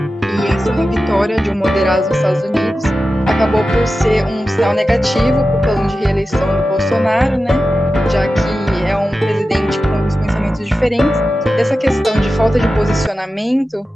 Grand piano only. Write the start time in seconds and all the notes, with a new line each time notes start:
Already playing: D3 G3 C4 F4
0.37 D3 G3 C4 F4
1.65 D3 G3 C4 D4
2.83 D3 G3 C4 D4
3.26 D3 G3 C4 G4
3.57 D3 G3 C4 F4
3.68 D3 G3 C4 F4
5.03 D3 G3 C4 G4
6.32 D3 G3 C4 E4
7.48 D3 G3 C4 E4
7.94 D3 G3 C4 F4
8.23 D3 G3 C4 G4
8.35 D3 G3 C4 E4
9.68 D3 G3 C4 D4
10.98 D3 G3 C4 E4
12.14 D3 G3 C4 D4
12.59 D3 G3 C4 E4
12.88 D3 G3 C4 E4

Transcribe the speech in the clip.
E essa vitória de um moderado nos Estados Unidos acabou por ser um sinal negativo para o plano de reeleição do Bolsonaro, né? Já que é um presidente com os pensamentos diferentes. E essa questão de falta de posicionamento